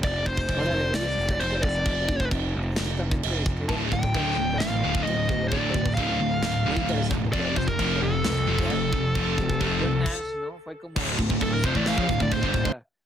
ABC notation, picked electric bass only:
X:1
M:4/4
L:1/16
Q:1/4=132
K:Dm
V:1 name="Picked electric bass" clef=bass
F,,,2 F,,,2 F,,,2 F,,,2 C,,2 F,,,2 F,,,2 F,,,2 | F,,,2 F,,,2 F,,,2 F,,,2 F,,,4 F,,,2 F,,,2 | D,,,2 D,,,2 D,,,2 D,,,2 A,,,2 D,,,2 D,,,2 D,,,2 | D,,,2 D,,,2 D,,,2 D,,,2 D,,,4 D,,,2 E,,,2 |
F,,,2 F,,,2 F,,,2 F,,,2 C,,2 F,,,2 F,,,2 F,,,2 | F,,,2 F,,,2 F,,,2 C,,2 z8 | D,,,2 D,,, D,,, D,,,2 F,,, A,,,2 B,,, D,,, D,,, D,,, G,,, D,,, D,,, |]